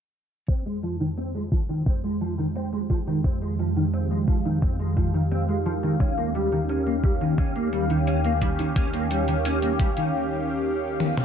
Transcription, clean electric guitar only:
0.48 C4
0.66 G#3
0.83 F3
1.00 D#3
1.18 C4
1.35 G#3
1.52 F3
1.69 D#3
1.86 C4
2.04 G#3
2.21 F3
2.38 D#3
2.55 C4
2.73 G#3
2.90 F3
3.07 D#3
3.24 C4
3.42 G#3
3.59 F3
3.76 D#3
3.93 C4
4.11 G#3
4.28 F3
4.45 D#3
4.62 C4
4.80 G#3
4.97 F3
5.14 D#3
5.31 C4
5.49 G#3
5.66 F3
5.83 D#3
6.00 C#4
6.18 A#3
6.35 G3
6.52 D#3
6.69 C#4
6.87 A#3
7.04 G3
7.21 D#3
7.39 C#4
7.56 A#3
7.73 G3
7.90 D#3
8.07 C#4
8.25 A#3
8.42 G3
8.59 D#3
8.76 C#4
8.93 A#3
9.11 G3
9.28 D#3
9.45 C#4
9.62 A#3
9.80 G3
9.97 D#3

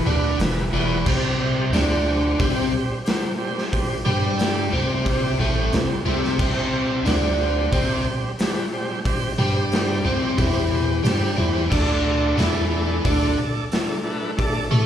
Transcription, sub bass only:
0.07 D2
0.39 E1
0.73 E1
1.06 C2
1.73 D2
2.40 C2
4.06 G2
4.73 C2
5.40 A1
5.73 C2
6.07 C2
6.39 C2
7.06 D2
7.73 C2
9.39 G2
10.05 C2
10.39 E2
11.05 G2
11.38 E2
11.72 D2
12.38 E2
13.05 D2
14.72 A2

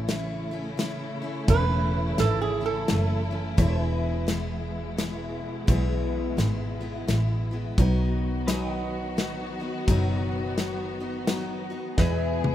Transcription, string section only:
Already playing: C#3 E3 A3 E4
3.58 B2 G#3
7.77 D#3 F#3 B3 F#4
11.97 G#3 E4 G#4

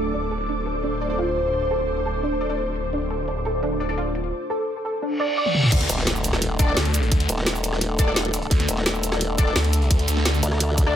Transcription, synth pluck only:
0.14 D4
0.31 A4
0.49 D4
0.66 A4
0.84 D4
1.19 F4
1.71 A4
2.06 A4
2.23 D4
2.93 D4
3.10 A4
3.28 D4
3.45 A4
3.63 D4
3.98 F4
4.50 A4
4.85 A4
5.02 D4
5.20 D5
5.37 D5

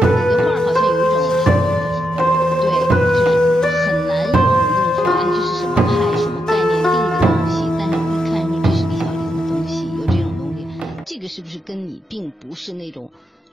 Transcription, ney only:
0.02 B4
0.56 B4
0.75 C5
1.29 C5
1.48 D5
2.12 D5
2.19 C5
2.73 C5
2.91 B4
3.63 D5
4.35 C5
5.07 F4
5.12 E4
5.18 F4
5.58 F4
5.77 G#4
6.48 A4
7.20 E4

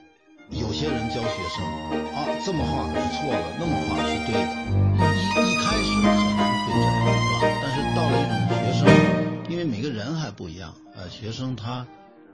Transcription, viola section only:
0.88 A#3 D#4
1.23 A#3 D#4
1.91 A#3 D#4
2.26 A#3 D#4
2.95 B3 D#4
3.31 B3 D#4
3.98 A#3 D#4
4.33 A#3 D#4
5.01 A#3 D#4
5.36 A#3 D#4
6.04 G#3 D#4
6.38 G#3 D#4
7.06 G3 D#4
7.42 G3 D#4
8.10 F3 F4
8.49 F3 F4
8.86 G3 D#4

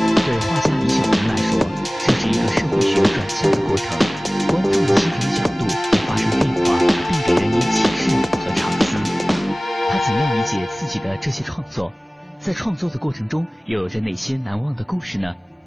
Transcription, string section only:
Already playing: E4 C5 A5
1.61 F4
1.75 G5
1.80 A#4
5.63 A4
9.29 F4
9.38 A#4
9.46 G5

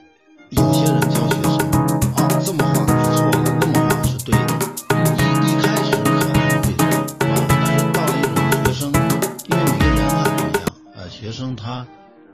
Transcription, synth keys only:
0.57 C#3 E3 G#3 D#4
1.02 C#3 E3 G#3 D#4
1.44 C#3 E3 G#3 D#4
1.73 C#3 E3 G#3 D#4
2.17 C#3 E3 G#3 D#4
2.59 C#3 E3 G#3 D#4
2.88 B2 D#3 G#3 D#4
3.33 B2 D#3 G#3 D#4
3.75 B2 D#3 G#3 D#4
4.32 B2 D#3 G#3 D#4
4.90 B2 D#3 G#3 D#4
5.19 C#3 E3 G#3 D#4
5.63 C#3 E3 G#3 D#4
6.05 C#3 E3 G#3 D#4
6.34 C#3 E3 G#3 D#4
6.79 C#3 E3 G#3 D#4
7.21 C#3 E3 A3 E4
7.49 C#3 E3 A3 E4
7.94 C#3 E3 A3 E4
8.36 C#3 E3 A3 E4
8.94 C#3 E3 A3 E4
9.51 C#3 E3 A3 E4
9.80 C#3 E3 G#3 D#4
10.25 C#3 E3 G#3 D#4

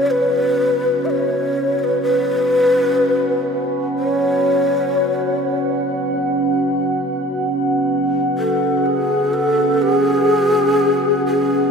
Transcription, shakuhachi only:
0.06 C#5
0.11 B4
1.05 E5
1.10 C#5
1.79 C#5
1.84 B4
2.03 B4
3.99 C#5
8.38 A4
8.86 G#4
9.34 A4
9.82 G#4
11.26 G#4

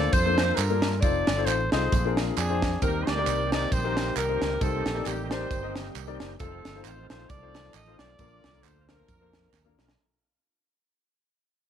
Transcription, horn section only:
Already playing: F4 A4 D5
0.12 F4 A4 C5
0.56 D4 F4 A#4
1.00 A4 D5
1.46 C5
1.72 F4 G#4 C5
2.37 C4 D4 G#4
2.83 G4 A#4
3.07 G4 A#4 D5
3.52 D5
3.72 G4 C5
4.17 G4 A#4
4.62 D#4 A4
5.06 G4
5.32 D#4 G4 C5
6.40 C4 D#4 A4
6.84 C5
7.08 C5
7.29 A4 D5
7.75 D#5
7.99 F4 A4 D5
8.64 C5
8.89 D4 F4 A#4

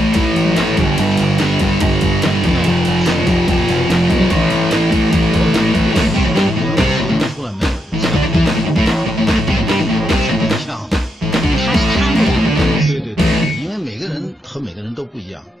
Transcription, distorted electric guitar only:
Already playing: A2 E3 A3
0.15 A2 E3 A3
0.56 A2 E3 A3
0.78 G2 D3 G3
0.99 G2 D3 G3
1.39 G2 D3 G3
1.61 G2 D3 G3
1.81 G2 D3 G3
2.24 G2 D3 G3
2.45 F2 C3 F3
2.66 F2 C3 F3
3.06 F2 C3 F3
3.27 F2 C3 F3
3.48 F2 C3 F3
3.90 F2 C3 F3
4.09 F2 C3 F3
4.29 A2 E3 A3
4.71 A2 E3 A3
4.91 A2 E3 A3
5.11 A2 E3 A3
5.54 A2 E3 A3
5.73 A2 E3 A3
5.94 A2 A3
6.04 A2
6.14 C3 C4
6.26 A2
6.35 G3 G4
6.45 A2
6.57 A2
6.78 C3 C4
6.98 A2
7.10 A2
7.94 A2
8.04 A2
8.14 D3 D4
8.24 A2
8.34 E3 E4
8.46 A2
8.56 A2
8.65 muted distorted electric guitar stroke
8.76 A2 A3
8.86 A2
9.06 A2
9.18 A2
9.28 A2 A3
9.39 A2
9.48 C3 C4
9.58 A2
9.68 G3 G4
9.79 A2
9.89 A2
10.09 C3 C4
10.30 A2
10.41 A2
11.22 A2
11.33 A2
11.44 D3 D4
11.54 C3 C4
11.74 A2 A3
11.96 C3 C4
12.14 A2 A3
12.25 C3 C4
12.36 A2 A3
12.46 D3 D4
12.57 A2 E3 A3
13.18 A2 E3 A3

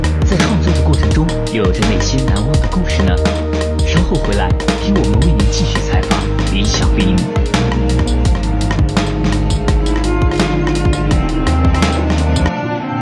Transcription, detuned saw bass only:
0.04 D#2
1.11 D#1
1.83 G1
2.54 D#1
2.90 D#2
3.97 D#1
4.32 A#1
4.86 A#1
5.40 G#1
5.75 G#1
6.82 G#1
7.54 B1
8.25 G#1
8.61 G#1
9.68 G#1
10.04 G#1
10.75 G#1
11.11 D#1
11.47 D#2

